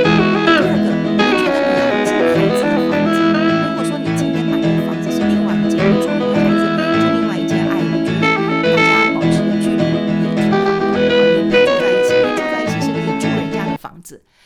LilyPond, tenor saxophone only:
\new Staff \with { instrumentName = "Tenor saxophone" } { \time 4/4 \key e \major \tempo 4 = 209 gis'8 fis'8 gis'8 e'8 r2 | gis'8 fis'8 cis'4. gis8 gis8 e8 | g8 b8 d'8 b8 d'8 e'4 e'8~ | e'4. r2 r8 |
r1 | g8 b8 d'8 b8 d'8 e'4 e'8~ | e'4. r2 r8 | r8 a'8 g'8 a'8 b'8 a'4 r8 |
r1 | r8 g'8 g'8 g'8 b'8 b'4 r8 | b'8 cis''8 b'4 b'8 gis'8 dis'4 | r1 | }